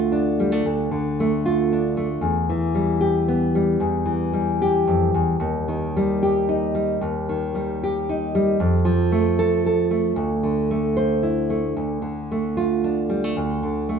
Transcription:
nylon-string guitar
Already playing: D2 D3 A3 F4
0.12 D4
0.40 G3
0.52 A3
0.66 D2
0.91 D3
1.20 A3
1.46 F4
1.73 D4
1.97 A3
2.21 E2
2.50 E3
2.75 G3
3.01 G4
3.28 B3
3.55 G3
3.80 E2
4.06 E3
4.33 G3
4.62 G4
4.88 F2
5.14 E2
5.40 D#2
5.68 D#3
5.97 G3
6.23 G4
6.49 D#4
6.75 G3
7.01 D#2
7.29 D#3
7.55 G3
7.84 G4
8.09 D#4
8.35 G3
8.60 F2
8.85 F3
9.12 A3
9.39 A4
9.66 A4
9.91 A3
10.16 D2
10.43 D3
10.71 A3
10.97 C5
11.23 E4
11.50 A3
11.77 D2
12.02 D3
12.32 A3
12.57 F4
12.84 D4
13.10 G3
13.24 A3
13.37 D2
13.63 D3
13.89 A3

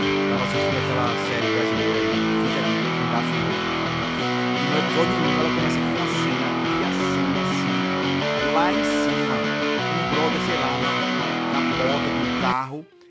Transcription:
overdriven electric guitar
0.01 G2 D3 G3
0.36 G2 D3 G3
0.54 G2 D3 G3
0.70 G2 D3 G3
1.06 G2 D3 G3
1.24 G2 D3 G3
1.41 A2 E3 A3
1.76 A2 E3 A3
1.93 A2 E3 A3
2.11 A2 E3 A3
2.45 A2 E3 A3
2.63 A2 E3 A3
2.81 E2 B2 E3
3.15 E2 B2 E3
3.32 E2 B2 E3
3.50 E2 B2 E3
3.85 E2 B2 E3
4.02 E2 B2 E3
4.20 B2 F#3 B3
4.55 B2 F#3 B3
4.72 B2 F#3 B3
4.89 B2 F#3 B3
5.24 B2 F#3 B3
5.42 B2 F#3 B3
5.59 E2 B2 E3
5.96 E2 B2 E3
6.13 E2 B2 E3
6.29 E2 B2 E3
6.64 E2 B2 E3
6.82 F#2 C#3 F#3
7.00 F#2 C#3 F#3
7.35 F#2 C#3 F#3
7.51 F#2 C#3 F#3
7.67 F#2 C#3 F#3
8.03 F#2 C#3 F#3
8.20 D3 A3 D4
8.38 D3 A3 D4
8.73 D3 A3 D4
8.90 D3 A3 D4
9.09 D3 A3 D4
9.43 D3 A3 D4
9.61 D3 A3 D4
9.78 B2 F#3 B3
10.12 B2 F#3 B3
10.30 B2 F#3 B3
10.47 B2 F#3 B3
10.82 B2 F#3 B3
11.01 B2 F#3 B3
11.18 E2 B2 E3
11.52 E2 B2 E3
11.72 E2 B2 E3
11.88 E2 B2 E3
12.23 E2 B2 E3
12.41 F#2 C#3 F#3

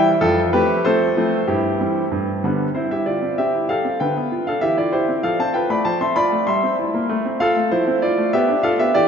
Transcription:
grand piano
Already playing: E3 G3 E4 E5
0.21 F2 F4 A4
0.53 F3 A3 C4 G4 B4
0.85 F3 A3 C4 A4 C5
1.17 F3 A3 C4
1.48 G2 E4 G4
1.79 E3 G3 C4
2.12 G2
2.44 D3 G3 B3
2.75 C4 E4 C5
2.91 E4 G4 E5
3.06 F4 G4 D5
3.22 C4
3.38 C4 G4 E5
3.54 E4
3.69 G4 A4 F5
3.85 C4
4.00 D3 B4 G5
4.16 B3
4.32 F4
4.47 D4 A4 F5
4.61 E3 G4 E5
4.77 E4 F4 D5
4.92 E4 G4 C5
5.08 C4
5.23 F3 A4 F5
5.39 C4 C5 A5
5.54 F4 B4 G5
5.70 A3 D5 B5
5.85 F3 C5 A5
6.01 C4 E5 C6
6.16 F4 D5 B5
6.32 A3
6.47 G3 E5 C6
6.63 C4
6.79 E4
6.94 A#3
7.09 A3
7.25 C4
7.40 F4 A4 F5
7.56 A3
7.71 F3 E4 C5
7.88 C4
8.02 E4 F4 D5
8.18 A3
8.33 B3 G4 E5
8.49 D4
8.63 F4 A4 F5
8.79 B3 G4 E5
8.95 E3 G4 D5

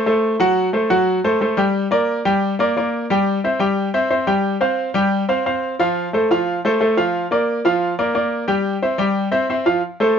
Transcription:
grand piano
0.06 A3 A4 C5
0.40 F#3 F#4 F#5
0.73 A3 A4 C5
0.90 F#3 F#4 F#5
1.24 A3 A4 C5
1.41 A3 A4 C5
1.57 G3 G4 G5
1.91 A#3 A#4 D5
2.25 G3 G4 G5
2.59 A#3 A#4 D5
2.77 A#3 A#4 D5
3.10 G3 G4 G5
3.44 C4 C5 E5
3.59 G3 G4 G5
3.94 C4 C5 E5
4.10 C4 C5 E5
4.27 G3 G4 G5
4.61 C4 C5 F5
4.94 G3 G4 G5
5.29 C4 C5 F5
5.46 C4 C5 F5
5.79 F3 F4 F5
6.13 A3 A4 C5
6.31 F3 F4 F5
6.65 A3 A4 C5
6.81 A3 A4 C5
6.97 F3 F4 F5
7.31 A#3 A#4 D5
7.65 F3 F4 F5
7.99 A#3 A#4 D5
8.15 A#3 A#4 D5
8.48 G3 G4 G5
8.82 C4 C5 E5
8.98 G3 G4 G5
9.32 C4 C5 E5
9.50 C4 C5 E5
9.66 F3 F4 F5
10.00 A3 A4 C5

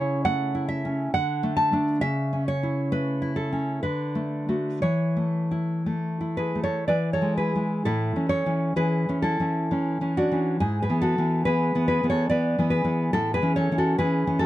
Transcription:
nylon-string guitar
Already playing: C#3 C#4 E4 C#5
0.25 A3 F#5
0.55 E4
0.68 E5
0.85 C#4
1.14 D3 F#5
1.43 A3
1.57 A5
1.72 A3 D4
2.01 C#3 E5
2.33 C#4
2.48 C#5
2.63 E4
2.92 A3 B4
3.22 E4
3.36 A4
3.53 C#4
3.83 D3 B4
4.15 A3
4.49 A3 F#4
4.82 E3 C#5
5.17 A3
5.51 E4
5.86 A3
6.21 E4
6.37 G#4 B4
6.55 A3
6.63 A4 C#5
6.88 E3 B4 D5
7.13 A4 C#5
7.22 G#3
7.37 G#4 B4
7.55 G#3 E4
7.85 A2 E4 A4
8.16 E3 C#4
8.29 A4 C#5
8.46 E3 C#4
8.76 E3 C#4 G#4 B4
9.09 E3 C#4
9.22 E4 A4
9.40 E3 C#4
9.71 E3 C#4
10.01 E3 C#4
10.17 D4 F#4
10.32 E3 C#4
10.60 G#2 E4 G#4
10.82 G#4 B4
10.89 E3 B3
11.02 F#4 A4
11.18 E3 B3
11.45 E3 B3 G#4 B4
11.75 E3 B3
11.88 G#4 B4
12.03 E3 B3
12.10 A4 C#5
12.29 E3 B3 B4 D5
12.58 E3 B3
12.70 G#4 B4
12.84 E3 B3
13.13 A2 E4 A4
13.34 G#4 B4
13.42 E3 C#4
13.56 A4 C#5
13.72 E3 C#4
13.78 F#4 A4
13.98 E3 C#4 G#4 B4
14.27 E3 C#4
14.39 F#4 A4

